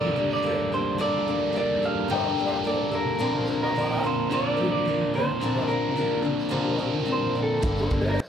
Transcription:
0.00 0.16 G2 medium
0.00 0.17 D3 medium
0.00 0.16 G3 medium
0.00 0.16 A#3 medium
0.00 0.16 D4 medium
0.00 0.15 A4 medium
0.00 1.00 A#4 medium
0.00 0.29 D5 medium
0.16 0.41 G3 soft
0.16 0.43 A#3 soft
0.16 0.44 D4 soft
0.16 0.44 A4 medium
0.33 0.73 D5 medium
0.43 0.71 G3 medium
0.43 0.72 A#3 medium
0.43 0.72 D4 medium
0.43 0.71 A4 medium
0.72 0.98 G3 soft
0.72 0.98 A#3 soft
0.72 0.99 D4 soft
0.72 0.99 A4 soft
0.72 0.99 C5 medium
0.98 1.27 G2 medium
0.98 1.27 D3 medium
0.98 1.27 G3 medium
0.98 1.27 A#3 medium
0.98 1.27 D4 medium
0.98 1.26 A4 medium
0.98 2.12 A#4 medium
0.98 1.56 D5 loud
1.28 1.52 G3 soft
1.28 1.53 A#3 soft
1.28 1.55 D4 soft
1.28 1.55 A4 soft
1.53 1.82 G3 medium
1.53 1.82 A#3 medium
1.53 1.83 D4 medium
1.53 1.81 A4 medium
1.57 1.85 D5 medium
1.82 2.09 G3 soft
1.82 2.08 A#3 soft
1.82 2.08 D4 soft
1.82 2.09 A4 medium
1.82 2.11 F5 medium
2.08 2.37 G2 medium
2.08 2.38 D3 medium
2.08 2.38 G3 medium
2.08 2.38 A#3 medium
2.08 2.38 D4 medium
2.08 2.36 A4 medium
2.08 2.62 G5 loud
2.12 3.22 A#4 medium
2.38 2.63 G3 soft
2.38 2.64 A#3 soft
2.38 2.64 D4 medium
2.38 2.66 A4 soft
2.64 2.92 G3 medium
2.64 2.92 A#3 medium
2.64 2.90 D4 medium
2.64 2.90 A4 medium
2.64 2.95 D5 medium
2.92 3.19 G3 soft
2.92 3.20 A#3 soft
2.92 3.19 D4 soft
2.92 3.20 A4 soft
2.92 3.62 A#4 medium
3.19 3.48 A#2 medium
3.19 3.48 D3 medium
3.19 3.48 F3 medium
3.19 4.31 A#3 medium
3.19 3.48 C4 medium
3.19 3.47 D4 medium
3.19 3.46 A#4 medium
3.48 3.74 F3 soft
3.48 3.75 C4 soft
3.48 3.76 D4 soft
3.48 3.76 A#4 medium
3.63 4.06 A#4 medium
3.75 4.03 F3 medium
3.75 4.04 C4 medium
3.75 4.03 D4 medium
3.75 4.02 A#4 medium
4.04 4.31 F3 soft
4.04 4.31 C4 soft
4.04 4.32 D4 medium
4.04 4.31 A#4 medium
4.04 4.31 C5 medium
4.31 4.60 A#2 medium
4.31 4.59 D3 medium
4.31 4.60 F3 medium
4.31 5.41 A#3 medium
4.31 4.57 C4 medium
4.31 4.57 D4 medium
4.31 4.56 A#4 medium
4.31 4.71 D5 medium
4.57 4.84 F3 soft
4.57 4.86 C4 soft
4.57 4.86 D4 medium
4.57 4.86 A#4 medium
4.72 5.11 D5 medium
4.85 5.14 F3 medium
4.85 5.15 C4 medium
4.85 5.14 D4 medium
4.85 5.13 A#4 medium
5.14 5.41 F3 soft
5.14 5.41 C4 soft
5.14 5.42 D4 soft
5.14 5.42 A#4 medium
5.14 5.72 C5 medium
5.41 5.70 A#2 medium
5.41 5.69 D3 medium
5.41 5.70 F3 medium
5.41 6.52 A#3 medium
5.41 5.70 C4 medium
5.41 5.68 D4 medium
5.41 5.67 A#4 medium
5.68 5.95 F3 soft
5.68 5.96 C4 soft
5.68 5.97 D4 soft
5.68 5.97 A#4 soft
5.68 6.20 A#4 medium
5.96 6.24 F3 medium
5.96 6.24 C4 medium
5.96 6.23 D4 medium
5.96 6.21 A#4 medium
6.22 6.49 F3 soft
6.22 6.50 C4 soft
6.22 6.50 D4 soft
6.22 6.50 A#4 medium
6.49 6.78 A#2 medium
6.49 6.79 D3 medium
6.49 6.79 F3 medium
6.49 7.64 A#3 medium
6.49 6.79 C4 medium
6.49 6.78 D4 medium
6.49 6.77 A#4 medium
6.79 7.04 F3 soft
6.79 7.05 C4 soft
6.79 7.06 D4 medium
6.79 7.07 A#4 medium
7.05 7.34 F3 medium
7.05 7.35 C4 medium
7.05 7.34 D4 medium
7.05 7.34 A#4 medium
7.12 7.39 C5 medium
7.35 7.63 F3 soft
7.35 7.64 C4 soft
7.35 7.63 D4 soft
7.35 7.63 A#4 soft
7.43 8.04 A4 medium
7.62 7.87 G1 medium
7.62 7.91 G2 medium
7.62 7.90 D3 medium
7.62 7.91 G3 medium
7.62 7.90 A#3 medium
7.62 7.90 D4 medium
7.62 8.20 G4 medium
7.62 7.89 A4 medium
7.62 kick loud
7.62 closed hi-hat medium
7.90 8.20 G1 medium
7.90 8.15 G3 soft
7.90 8.16 A#3 soft
7.90 8.17 D4 soft
7.90 8.18 A4 medium
7.90 kick medium
7.90 closed hi-hat medium
8.09 8.20 A#4 medium
8.16 8.20 G3 medium

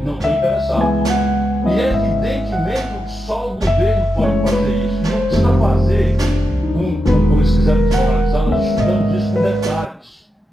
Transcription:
0.00 0.16 G#1 medium
0.00 0.20 E3 soft
0.00 0.20 F#3 soft
0.00 0.21 C4 soft
0.00 0.21 D#4 medium
0.00 0.22 C5 medium
0.20 1.86 C#2 medium
0.20 0.81 E5 medium
0.20 brush sweep soft
0.20 snare soft
0.74 3.58 E3 medium
0.74 3.60 G#3 soft
0.81 1.61 B3 medium
0.81 1.05 G#5 medium
1.05 snare soft
1.05 hi-hat pedal medium
1.09 1.66 F#5 medium
1.62 3.60 B3 soft
1.62 3.61 C#4 soft
1.62 3.62 E4 soft
1.62 1.92 D#5 medium
1.89 3.57 G#1 medium
1.89 brush sweep soft
1.94 2.51 E5 medium
2.52 3.31 F#5 medium
2.75 snare soft
2.75 hi-hat pedal soft
3.60 5.29 F#1 medium
3.60 brush sweep soft
3.60 snare soft
3.67 4.23 E5 medium
4.17 5.32 E3 soft
4.17 5.32 G#3 soft
4.17 5.32 A3 soft
4.22 5.34 C#4 soft
4.22 4.50 C#5 medium
4.46 snare soft
4.46 hi-hat pedal medium
4.52 5.09 B4 medium
5.04 snare soft
5.09 5.89 C5 medium
5.31 6.44 F1 medium
5.31 7.04 D#3 soft
5.31 7.05 G3 soft
5.31 7.06 A3 soft
5.31 brush sweep soft
5.31 snare soft
5.36 7.07 C4 soft
6.19 6.87 D4 soft
6.19 snare soft
6.19 hi-hat pedal soft
6.50 6.76 C2 medium
6.62 7.23 D#4 soft
6.78 7.04 D#2 medium
7.05 8.45 E1 medium
7.05 9.86 D#3 medium
7.05 9.86 F#3 soft
7.05 8.45 G#3 soft
7.05 8.46 B3 medium
7.05 7.61 B4 medium
7.05 brush sweep soft
7.05 snare soft
7.67 7.93 A#4 medium
7.91 8.46 F#5 medium
7.91 snare soft
7.91 hi-hat pedal medium
8.46 8.74 D#2 medium
8.46 9.86 G#3 soft
8.46 9.86 B3 soft
8.46 9.86 C#4 soft
8.52 8.79 E5 medium
8.76 9.86 G#1 medium
8.76 9.37 D#5 medium
8.76 brush sweep soft
8.76 snare soft
9.36 9.86 B4 medium
9.62 snare soft
9.62 hi-hat pedal medium

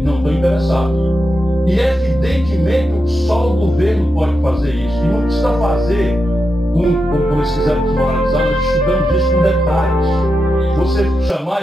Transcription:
0.00 2.28 C2 medium
0.00 2.28 E3 medium
0.00 2.28 G3 medium
0.00 4.53 C4 medium
0.00 2.28 G4 medium
0.00 4.53 C5 medium
2.30 4.54 D2 medium
2.30 4.54 A3 medium
2.30 6.79 D4 medium
2.30 4.55 F4 medium
4.57 6.80 A#1 medium
4.57 9.06 F3 medium
4.57 6.81 A#3 medium
4.57 6.81 A#4 medium
4.57 6.81 D5 medium
6.83 9.07 F1 medium
6.83 9.07 A3 medium
6.83 11.30 C4 medium
6.83 7.13 F4 medium
6.83 9.07 A4 medium
6.83 11.30 C5 medium
7.12 7.96 A4 loud
7.97 8.36 C5 loud
8.39 8.83 C5 loud
8.81 9.11 D5 loud
9.09 11.30 C2 medium
9.09 11.30 E3 medium
9.09 11.30 G3 medium
9.09 11.30 G4 medium
9.09 9.68 C5 loud
9.66 10.24 A4 loud
10.23 11.08 G4 medium

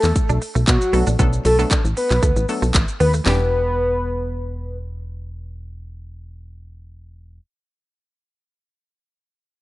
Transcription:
0.00 0.13 E2 medium
0.00 0.13 F#3 medium
0.00 0.13 D4 medium
0.00 0.39 A4 medium
0.00 clap medium
0.00 shaker medium
0.16 kick loud
0.16 closed hi-hat medium
0.16 shaker medium
0.29 0.39 B1 medium
0.29 0.38 D4 medium
0.29 shaker medium
0.42 muted clean electric guitar stroke medium
0.42 open hi-hat medium
0.42 shaker soft
0.55 0.65 B1 medium
0.55 0.64 A3 medium
0.55 shaker medium
0.67 0.78 B2 loud
0.67 1.05 F#4 medium
0.67 muted clean electric guitar stroke soft
0.67 kick loud
0.67 clap medium
0.67 clap loud
0.67 closed hi-hat medium
0.67 shaker medium
0.81 shaker medium
0.93 1.04 B1 loud
0.93 1.09 F#3 medium
0.93 1.09 A3 medium
0.93 1.03 B3 medium
0.93 1.10 B3 medium
0.93 1.10 D4 medium
0.93 1.10 A4 medium
0.93 open hi-hat medium
0.93 shaker soft
1.07 1.17 A#1 medium
1.07 1.15 D4 medium
1.07 shaker medium
1.19 1.40 B1 loud
1.19 1.43 F#3 medium
1.19 1.43 A3 medium
1.19 1.29 B3 medium
1.19 1.43 B3 medium
1.19 1.43 D4 medium
1.19 1.43 A4 loud
1.19 kick loud
1.19 closed hi-hat medium
1.19 shaker medium
1.33 shaker medium
1.45 1.66 B1 loud
1.45 1.57 A4 medium
1.45 muted clean electric guitar stroke medium
1.45 clap medium
1.45 open hi-hat medium
1.45 shaker medium
1.59 2.13 F#3 medium
1.59 2.13 A3 medium
1.59 1.67 B3 medium
1.59 2.13 B3 medium
1.59 2.13 D4 medium
1.59 2.13 A4 medium
1.59 shaker medium
1.71 1.80 D4 medium
1.71 kick loud
1.71 clap medium
1.71 clap loud
1.71 closed hi-hat medium
1.71 shaker medium
1.85 1.94 A1 loud
1.85 shaker medium
1.97 2.46 B4 medium
1.97 muted clean electric guitar stroke soft
1.97 open hi-hat medium
1.97 shaker medium
2.10 2.20 B1 loud
2.10 2.19 B3 medium
2.10 clap medium
2.10 shaker medium
2.23 2.33 D2 loud
2.23 2.32 A3 medium
2.23 kick loud
2.23 closed hi-hat medium
2.23 shaker medium
2.36 2.46 A1 loud
2.36 muted clean electric guitar stroke soft
2.36 shaker medium
2.49 2.95 F#3 medium
2.49 2.96 A3 medium
2.49 2.96 B3 medium
2.49 2.96 D4 medium
2.49 2.96 A4 medium
2.49 open hi-hat medium
2.49 shaker medium
2.62 2.72 B1 medium
2.62 2.71 A3 medium
2.62 shaker medium
2.74 2.85 A1 loud
2.74 muted clean electric guitar stroke soft
2.74 kick loud
2.74 clap medium
2.74 clap loud
2.74 closed hi-hat medium
2.74 shaker medium
2.88 shaker medium
3.00 3.21 D#2 loud
3.00 3.10 B3 medium
3.00 3.12 B4 medium
3.00 open hi-hat medium
3.00 shaker soft
3.14 3.22 A3 medium
3.14 shaker medium
3.24 7.40 E1 loud
3.24 7.38 E3 medium
3.24 3.42 G3 medium
3.24 7.39 B3 medium
3.24 7.40 D4 medium
3.24 7.42 G4 medium
3.24 4.77 B4 loud
3.24 snare loud
3.24 clap medium

